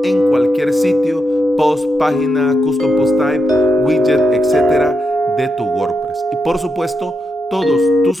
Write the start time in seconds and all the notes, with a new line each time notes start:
Already playing: D4 B4
0.04 D4 B4
2.11 C4 G#4
2.80 D#4 C5
3.49 F#4 D#5
4.18 F#4 D#5
4.53 G#4 F5
7.62 C#4 A#4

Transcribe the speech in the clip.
en cualquier sitio post, página, custom post type, widget, etcétera, de tu WordPress. Y por supuesto, todos tus